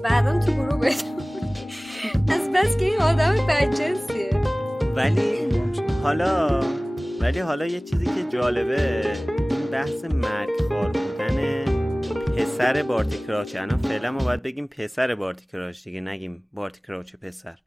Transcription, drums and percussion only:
0.09 kick loud
0.09 closed hi-hat medium
0.09 shaker medium
0.35 shaker soft
0.46 closed hi-hat medium
0.46 shaker soft
0.70 kick medium
0.70 shaker medium
0.82 snare loud
0.82 closed hi-hat medium
0.82 shaker medium
1.05 closed hi-hat soft
1.05 shaker soft
1.19 open hi-hat medium
1.19 low conga medium
1.19 shaker medium
1.43 shaker soft
1.55 closed hi-hat medium
1.55 shaker medium
1.80 shaker soft
1.91 closed hi-hat medium
1.91 shaker soft
2.14 kick medium
2.14 high conga medium
2.14 shaker soft
2.27 snare loud
2.27 closed hi-hat medium
2.27 shaker medium
2.52 shaker soft
2.64 closed hi-hat medium
2.64 low conga medium
2.64 shaker soft
2.88 shaker soft
3.00 closed hi-hat medium
3.00 shaker medium
3.24 closed hi-hat medium
3.24 shaker soft
3.36 closed hi-hat medium
3.36 shaker soft
3.60 kick medium
3.60 shaker soft
3.72 snare loud
3.72 closed hi-hat medium
3.72 shaker medium
3.95 closed hi-hat soft
3.95 shaker soft
4.08 closed hi-hat medium
4.08 low conga medium
4.08 shaker soft
4.32 kick medium
4.32 shaker soft
4.43 kick loud
4.43 closed hi-hat loud
4.43 shaker medium
4.68 shaker soft
4.80 kick loud
4.80 closed hi-hat medium
4.80 shaker soft
5.04 high conga medium
5.04 shaker soft
5.16 snare loud
5.16 closed hi-hat medium
5.16 shaker medium
5.40 shaker soft
5.51 kick medium
5.51 closed hi-hat medium
5.51 low conga medium
5.51 shaker soft
5.75 shaker soft
5.88 kick loud
5.88 closed hi-hat medium
5.88 shaker medium
6.13 shaker soft
6.25 closed hi-hat medium
6.25 shaker soft
6.48 kick loud
6.48 shaker soft
6.60 snare loud
6.60 closed hi-hat medium
6.60 shaker medium
6.85 shaker soft
6.97 open hi-hat medium
6.97 low conga medium
6.97 shaker soft
7.20 shaker soft
7.33 closed hi-hat medium
7.33 shaker medium
7.57 shaker soft
7.69 closed hi-hat medium
7.69 shaker soft
7.92 kick medium
7.92 high conga medium
7.92 shaker medium
8.05 snare loud
8.05 closed hi-hat medium
8.05 shaker medium
8.29 shaker soft
8.42 closed hi-hat medium
8.42 low conga medium
8.42 shaker soft
8.65 shaker soft
8.77 closed hi-hat medium
8.77 shaker medium
9.01 closed hi-hat medium
9.01 shaker soft
9.14 closed hi-hat medium
9.14 shaker soft
9.37 kick medium
9.37 shaker soft
9.49 snare loud
9.49 closed hi-hat medium
9.49 shaker medium
9.73 shaker soft
9.85 closed hi-hat medium
9.85 low conga medium
9.85 shaker soft
10.09 shaker soft
10.22 closed hi-hat medium
10.22 shaker medium
10.46 shaker soft
10.58 kick loud
10.58 closed hi-hat medium
10.58 shaker soft
10.82 high conga medium
10.82 shaker soft
10.94 snare loud
10.94 closed hi-hat medium
10.94 shaker medium
11.17 shaker soft
11.29 kick medium
11.29 closed hi-hat medium
11.29 low conga medium
11.29 shaker soft
11.53 shaker soft
11.66 kick loud
11.66 closed hi-hat medium
11.66 shaker medium
11.90 shaker soft
12.03 closed hi-hat medium
12.03 shaker soft
12.26 kick medium
12.26 shaker soft
12.38 snare loud
12.38 closed hi-hat medium
12.38 shaker medium
12.61 closed hi-hat soft
12.61 shaker soft
12.74 closed hi-hat medium
12.74 low conga medium
12.74 shaker soft
12.98 closed hi-hat soft
12.98 shaker soft
13.11 closed hi-hat medium
13.11 shaker medium
13.34 shaker medium
13.47 closed hi-hat medium
13.47 shaker medium
13.70 kick loud
13.70 high conga medium
13.70 shaker medium
13.83 snare loud
13.83 closed hi-hat medium
13.83 shaker medium
14.07 shaker medium
14.20 closed hi-hat medium
14.20 low conga medium
14.20 shaker soft

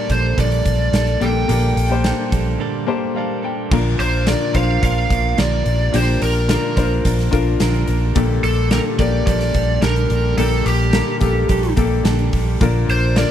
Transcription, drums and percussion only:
0.10 kick medium
0.10 closed hi-hat medium
0.38 kick medium
0.38 closed hi-hat medium
0.52 closed hi-hat soft
0.66 kick medium
0.66 closed hi-hat medium
0.93 snare loud
0.93 closed hi-hat medium
1.07 closed hi-hat soft
1.22 closed hi-hat medium
1.49 closed hi-hat medium
1.77 closed hi-hat medium
2.04 snare loud
2.04 closed hi-hat medium
2.32 kick medium
2.32 closed hi-hat medium
3.71 kick loud
3.71 crash medium
4.00 closed hi-hat medium
4.27 snare medium
4.27 closed hi-hat medium
4.54 kick medium
4.54 closed hi-hat medium
4.83 kick medium
4.83 closed hi-hat medium
5.10 kick medium
5.10 closed hi-hat medium
5.38 snare loud
5.38 closed hi-hat medium
5.66 closed hi-hat medium
5.94 closed hi-hat medium
6.22 closed hi-hat medium
6.49 snare loud
6.49 closed hi-hat medium
6.77 kick medium
6.77 closed hi-hat medium
7.05 kick medium
7.05 closed hi-hat medium
7.19 snare soft
7.19 closed hi-hat soft
7.32 kick medium
7.32 closed hi-hat medium
7.60 snare loud
7.60 closed hi-hat medium
7.74 closed hi-hat soft
7.88 closed hi-hat medium
8.15 kick loud
8.15 closed hi-hat medium
8.44 closed hi-hat medium
8.71 snare loud
8.71 closed hi-hat medium
8.99 kick medium
8.99 closed hi-hat medium
9.27 kick medium
9.27 closed hi-hat medium
9.41 snare soft
9.41 closed hi-hat soft
9.54 kick medium
9.54 closed hi-hat medium
9.82 snare loud
9.82 closed hi-hat medium
9.96 closed hi-hat soft
10.10 closed hi-hat medium
10.38 closed hi-hat medium
10.66 closed hi-hat medium
10.93 snare loud
10.93 closed hi-hat medium
11.21 kick medium
11.21 closed hi-hat medium
11.49 kick medium
11.49 closed hi-hat medium
11.63 closed hi-hat medium
11.77 kick medium
11.77 closed hi-hat medium
12.05 snare loud
12.05 closed hi-hat medium
12.19 closed hi-hat soft
12.33 kick medium
12.33 open hi-hat medium
12.61 kick loud
12.61 closed hi-hat medium
12.89 closed hi-hat medium
13.16 snare loud
13.16 closed hi-hat medium

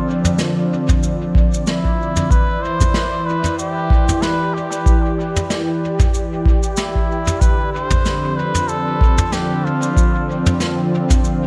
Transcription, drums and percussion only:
0.25 mid tom medium
0.25 shaker medium
0.38 snare medium
0.38 shaker soft
0.89 kick loud
0.89 mid tom medium
0.89 shaker medium
1.03 shaker medium
1.35 kick loud
1.54 shaker medium
1.67 snare medium
1.67 shaker medium
1.85 kick medium
2.16 mid tom medium
2.16 shaker medium
2.31 kick loud
2.31 shaker medium
2.81 kick loud
2.81 mid tom medium
2.81 shaker medium
2.94 snare medium
2.94 shaker medium
3.44 mid tom medium
3.44 shaker medium
3.59 shaker medium
3.90 kick loud
4.09 mid tom medium
4.09 shaker medium
4.22 snare medium
4.22 shaker medium
4.72 shaker medium
4.86 kick loud
4.86 shaker medium
5.36 mid tom medium
5.36 shaker medium
5.50 snare medium
5.50 shaker medium
5.99 kick loud
5.99 mid tom medium
5.99 shaker medium
6.14 shaker medium
6.46 kick loud
6.63 shaker medium
6.77 snare medium
6.77 shaker medium
6.95 kick medium
7.27 mid tom medium
7.27 shaker medium
7.41 kick loud
7.41 shaker medium
7.90 kick loud
7.90 mid tom medium
7.90 shaker medium
8.05 snare medium
8.05 shaker medium
8.54 mid tom medium
8.54 shaker medium
8.69 shaker medium
9.01 kick loud
9.18 mid tom medium
9.18 shaker medium
9.32 snare medium
9.32 shaker medium
9.83 shaker medium
9.97 kick loud
9.97 shaker medium
10.46 mid tom medium
10.46 shaker medium
10.60 snare medium
10.60 shaker medium
11.10 kick loud
11.10 mid tom medium
11.10 shaker medium
11.24 shaker medium

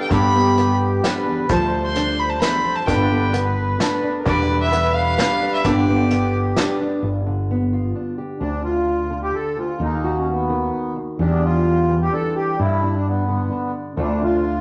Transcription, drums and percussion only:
0.11 kick loud
0.11 closed hi-hat medium
0.58 closed hi-hat soft
1.04 snare medium
1.04 closed hi-hat medium
1.49 kick loud
1.49 closed hi-hat medium
1.95 closed hi-hat medium
2.42 snare medium
2.42 closed hi-hat medium
2.88 kick loud
2.88 closed hi-hat medium
3.34 closed hi-hat medium
3.80 snare medium
3.80 closed hi-hat medium
4.26 kick loud
4.26 closed hi-hat soft
4.73 closed hi-hat medium
5.19 snare medium
5.19 closed hi-hat medium
5.64 kick medium
5.64 closed hi-hat medium
6.11 closed hi-hat medium
6.57 snare medium
6.57 closed hi-hat soft

